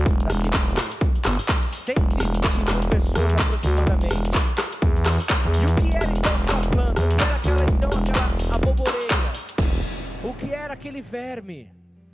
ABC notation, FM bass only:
X:1
M:4/4
L:1/16
Q:"Swing 16ths" 1/4=126
K:Ddor
V:1 name="FM bass" clef=bass
E,,,2 E,,,2 E,,,2 z4 G,,, z4 z | E,,,2 E,,,2 E,,,2 E,,,4 E,,2 z2 D,,2 | E,,,2 E,,,2 z4 E,,3 z2 E,,3 | E,,,2 E,,,2 E,,,2 E,,,4 E,,2 z2 D,,2 |
E,,,2 E,,,2 E,,,4 z8 | E,,,2 z12 z2 |]